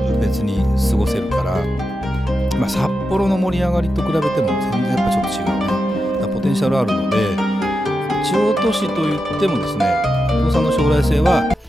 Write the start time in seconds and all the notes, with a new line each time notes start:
Already playing: C2 G3 C5
0.09 A#3 C4 D#4
0.33 A#3 C4 D#4
0.56 C2 G3
0.82 A#3 C4 D#4
1.06 A#3 C4 D#4 D5
1.28 C2 C3 C5
1.54 G3 C4 D#4 G#4
1.77 G3 C4 D#4 G4
2.01 C2 G3 A#4
2.27 G3 C4 D#4 C5
2.51 G3 C4 D#4 A#4
2.74 C2 G3 C5
3.00 G3 C4 D#4
3.25 G3 C4 D#4
3.48 C2 G3
3.75 G3 C4 D#4
3.98 G3 C4 D#4 D5
4.22 C3 C5
4.48 G3 C4 D#4 G#4
4.72 G3 C4 D#4 G4
4.97 G3 F4
5.22 G3 C4 D#4 G4
5.46 G3 C4 D#4 A#4
5.61 D5
5.68 G3 C5
5.94 G3 C4 D#4
6.19 G3 C4 D#4
6.43 G3
6.66 G3 C4 D#4
6.88 G3 C4 D#4 D#5
7.12 G3 D5
7.38 C4 D4 G4 A#4
7.61 C4 D4 G4 G#4
7.85 D3 G4
8.10 C4 D4 G4 G#4
8.34 C4 D4 G4 C5
8.57 G3 D5
8.66 D5
8.74 D5
8.82 D4 G4 B4 D5
8.89 D5
8.96 D5
9.03 D4 G4 D5
9.08 B4 D5
9.18 D5
9.25 D5
9.30 D3 D5
9.39 D5
9.48 D5
9.55 D4 G4 B4 D5
9.63 D5
9.80 D4 G4 B4 F5
10.04 C2 C3 D#5
10.29 A#3 C4 D#4 D5
10.54 A#3 C4 D#4 C5
10.77 C2 G3 A#4
11.03 A#3 C4 D#4
11.26 A#3 C4 D#4 G5
11.50 C2 G3 F5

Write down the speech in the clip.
別に過ごせるから、まあ、札幌の盛り上がりと比べても全然やっぱちょっと違うね。だポテンシャルあるので地方都市といってもですね不動産の将来性は